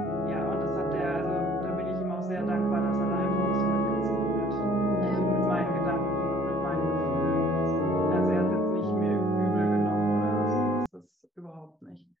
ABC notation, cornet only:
X:1
M:6/8
L:1/8
Q:3/8=55
K:C#m
V:1 name="Cornet"
e3 f e d | c6 | d3 c3- | c6- |
c2 z ^B3 |]